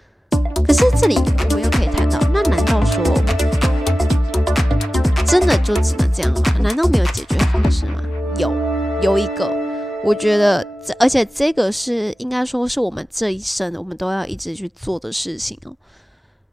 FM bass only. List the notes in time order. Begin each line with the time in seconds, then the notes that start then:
0.56 D2
0.69 D2
0.93 A1
1.16 D2
1.40 D2
1.64 D2
1.98 D2
2.45 D2
2.58 D2
2.82 A1
3.05 D2
3.29 F2
3.39 D2
3.87 F2
4.00 D2
4.34 D2
4.47 D2
4.71 A1
4.94 D2
5.18 D2
5.41 D2
5.76 D2
6.23 D2
6.36 D2
6.60 A1
6.83 D2
7.54 D2
7.65 D2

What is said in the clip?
可是这里我们又可以谈到，那难道说真的就只能这样吗？难道没有解决方式吗？有，有一个。我觉得，这而且这个是应该说是我们这一生我们都要一直去做的事情哦。